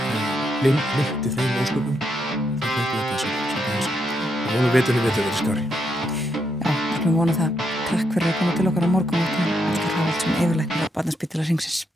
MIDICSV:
0, 0, Header, 1, 2, 480
1, 0, Start_track
1, 0, Key_signature, -1, "minor"
1, 0, Tempo, 621118
1, 110, Time_signature, 4, 2, 24, 8
1, 8401, End_track
2, 0, Start_track
2, 0, Title_t, "Overdriven electric guitar"
2, 0, Program_c, 0, 29
2, 0, Note_on_c, 0, 48, 84
2, 0, Note_on_c, 0, 55, 92
2, 0, Note_on_c, 0, 60, 88
2, 103, Note_off_c, 0, 48, 0
2, 106, Note_off_c, 0, 55, 0
2, 108, Note_on_c, 0, 50, 98
2, 109, Note_off_c, 0, 60, 0
2, 114, Note_on_c, 0, 57, 92
2, 118, Note_on_c, 0, 62, 98
2, 581, Note_off_c, 0, 50, 0
2, 584, Note_off_c, 0, 57, 0
2, 586, Note_off_c, 0, 62, 0
2, 597, Note_on_c, 0, 55, 94
2, 598, Note_on_c, 0, 48, 91
2, 606, Note_on_c, 0, 60, 102
2, 825, Note_off_c, 0, 55, 0
2, 826, Note_off_c, 0, 48, 0
2, 830, Note_off_c, 0, 60, 0
2, 834, Note_on_c, 0, 50, 59
2, 836, Note_on_c, 0, 57, 65
2, 1023, Note_off_c, 0, 50, 0
2, 1024, Note_off_c, 0, 57, 0
2, 1072, Note_on_c, 0, 55, 91
2, 1077, Note_on_c, 0, 62, 99
2, 1081, Note_on_c, 0, 67, 100
2, 1302, Note_off_c, 0, 55, 0
2, 1305, Note_off_c, 0, 62, 0
2, 1307, Note_off_c, 0, 67, 0
2, 1315, Note_on_c, 0, 50, 70
2, 1317, Note_on_c, 0, 57, 67
2, 1503, Note_off_c, 0, 50, 0
2, 1504, Note_off_c, 0, 57, 0
2, 1555, Note_on_c, 0, 50, 89
2, 1558, Note_on_c, 0, 57, 99
2, 1563, Note_on_c, 0, 62, 105
2, 1779, Note_off_c, 0, 50, 0
2, 1783, Note_off_c, 0, 57, 0
2, 1788, Note_off_c, 0, 62, 0
2, 1788, Note_on_c, 0, 50, 54
2, 1792, Note_on_c, 0, 57, 73
2, 1979, Note_off_c, 0, 50, 0
2, 1981, Note_off_c, 0, 57, 0
2, 2026, Note_on_c, 0, 60, 91
2, 2028, Note_on_c, 0, 67, 105
2, 2035, Note_on_c, 0, 72, 106
2, 2497, Note_off_c, 0, 60, 0
2, 2497, Note_on_c, 0, 50, 94
2, 2499, Note_off_c, 0, 67, 0
2, 2500, Note_on_c, 0, 57, 92
2, 2503, Note_off_c, 0, 72, 0
2, 2505, Note_on_c, 0, 62, 107
2, 2734, Note_off_c, 0, 50, 0
2, 2735, Note_off_c, 0, 57, 0
2, 2738, Note_off_c, 0, 62, 0
2, 2745, Note_on_c, 0, 48, 84
2, 2747, Note_on_c, 0, 55, 90
2, 2752, Note_on_c, 0, 60, 93
2, 2977, Note_off_c, 0, 48, 0
2, 2979, Note_off_c, 0, 55, 0
2, 2981, Note_off_c, 0, 60, 0
2, 2982, Note_on_c, 0, 50, 82
2, 2988, Note_on_c, 0, 57, 98
2, 2989, Note_on_c, 0, 62, 99
2, 3455, Note_off_c, 0, 50, 0
2, 3458, Note_off_c, 0, 57, 0
2, 3459, Note_off_c, 0, 62, 0
2, 3460, Note_on_c, 0, 53, 85
2, 3466, Note_on_c, 0, 60, 82
2, 3469, Note_on_c, 0, 65, 92
2, 3695, Note_off_c, 0, 53, 0
2, 3697, Note_off_c, 0, 60, 0
2, 3699, Note_off_c, 0, 65, 0
2, 3702, Note_on_c, 0, 48, 83
2, 3708, Note_on_c, 0, 55, 84
2, 3710, Note_on_c, 0, 60, 94
2, 3935, Note_off_c, 0, 48, 0
2, 3938, Note_off_c, 0, 55, 0
2, 3938, Note_on_c, 0, 50, 74
2, 3940, Note_off_c, 0, 60, 0
2, 3943, Note_on_c, 0, 57, 86
2, 3947, Note_on_c, 0, 62, 88
2, 4166, Note_off_c, 0, 50, 0
2, 4169, Note_off_c, 0, 57, 0
2, 4171, Note_off_c, 0, 62, 0
2, 4182, Note_on_c, 0, 50, 62
2, 4182, Note_on_c, 0, 57, 70
2, 4399, Note_off_c, 0, 50, 0
2, 4399, Note_off_c, 0, 57, 0
2, 4421, Note_on_c, 0, 50, 85
2, 4425, Note_on_c, 0, 57, 84
2, 4430, Note_on_c, 0, 62, 89
2, 4648, Note_off_c, 0, 50, 0
2, 4650, Note_off_c, 0, 57, 0
2, 4652, Note_off_c, 0, 62, 0
2, 4658, Note_on_c, 0, 50, 57
2, 4662, Note_on_c, 0, 57, 71
2, 4877, Note_off_c, 0, 50, 0
2, 4879, Note_off_c, 0, 57, 0
2, 4903, Note_on_c, 0, 50, 68
2, 4906, Note_on_c, 0, 57, 81
2, 5119, Note_off_c, 0, 50, 0
2, 5121, Note_off_c, 0, 57, 0
2, 5144, Note_on_c, 0, 50, 77
2, 5145, Note_on_c, 0, 57, 91
2, 5150, Note_on_c, 0, 62, 83
2, 5370, Note_off_c, 0, 50, 0
2, 5370, Note_off_c, 0, 57, 0
2, 5373, Note_off_c, 0, 62, 0
2, 5383, Note_on_c, 0, 50, 58
2, 5388, Note_on_c, 0, 57, 67
2, 5600, Note_off_c, 0, 50, 0
2, 5602, Note_off_c, 0, 57, 0
2, 5622, Note_on_c, 0, 50, 58
2, 5627, Note_on_c, 0, 57, 64
2, 5839, Note_off_c, 0, 50, 0
2, 5841, Note_off_c, 0, 57, 0
2, 5866, Note_on_c, 0, 50, 83
2, 5873, Note_on_c, 0, 57, 83
2, 5876, Note_on_c, 0, 62, 94
2, 6091, Note_off_c, 0, 50, 0
2, 6094, Note_off_c, 0, 57, 0
2, 6096, Note_off_c, 0, 62, 0
2, 6101, Note_on_c, 0, 50, 60
2, 6107, Note_on_c, 0, 57, 66
2, 6319, Note_off_c, 0, 50, 0
2, 6322, Note_off_c, 0, 57, 0
2, 6344, Note_on_c, 0, 50, 82
2, 6348, Note_on_c, 0, 62, 88
2, 6349, Note_on_c, 0, 57, 85
2, 6570, Note_off_c, 0, 50, 0
2, 6572, Note_off_c, 0, 62, 0
2, 6573, Note_off_c, 0, 57, 0
2, 6585, Note_on_c, 0, 50, 63
2, 6587, Note_on_c, 0, 57, 64
2, 6801, Note_off_c, 0, 50, 0
2, 6802, Note_off_c, 0, 57, 0
2, 6820, Note_on_c, 0, 50, 65
2, 6824, Note_on_c, 0, 57, 65
2, 7039, Note_off_c, 0, 50, 0
2, 7041, Note_off_c, 0, 57, 0
2, 7062, Note_on_c, 0, 50, 74
2, 7063, Note_on_c, 0, 57, 81
2, 7069, Note_on_c, 0, 62, 97
2, 7290, Note_off_c, 0, 50, 0
2, 7291, Note_off_c, 0, 57, 0
2, 7293, Note_off_c, 0, 62, 0
2, 7299, Note_on_c, 0, 44, 82
2, 7306, Note_on_c, 0, 51, 81
2, 7309, Note_on_c, 0, 56, 92
2, 7529, Note_off_c, 0, 44, 0
2, 7532, Note_off_c, 0, 51, 0
2, 7533, Note_off_c, 0, 56, 0
2, 7537, Note_on_c, 0, 44, 69
2, 7544, Note_on_c, 0, 51, 83
2, 7546, Note_on_c, 0, 56, 82
2, 7768, Note_off_c, 0, 44, 0
2, 7772, Note_off_c, 0, 51, 0
2, 7773, Note_off_c, 0, 56, 0
2, 7777, Note_on_c, 0, 50, 78
2, 7780, Note_on_c, 0, 57, 91
2, 7784, Note_on_c, 0, 62, 88
2, 8008, Note_off_c, 0, 50, 0
2, 8010, Note_off_c, 0, 57, 0
2, 8012, Note_off_c, 0, 62, 0
2, 8023, Note_on_c, 0, 50, 68
2, 8026, Note_on_c, 0, 57, 73
2, 8242, Note_off_c, 0, 50, 0
2, 8243, Note_off_c, 0, 57, 0
2, 8270, Note_on_c, 0, 50, 84
2, 8274, Note_on_c, 0, 57, 84
2, 8274, Note_on_c, 0, 62, 86
2, 8401, Note_off_c, 0, 50, 0
2, 8401, Note_off_c, 0, 57, 0
2, 8401, Note_off_c, 0, 62, 0
2, 8401, End_track
0, 0, End_of_file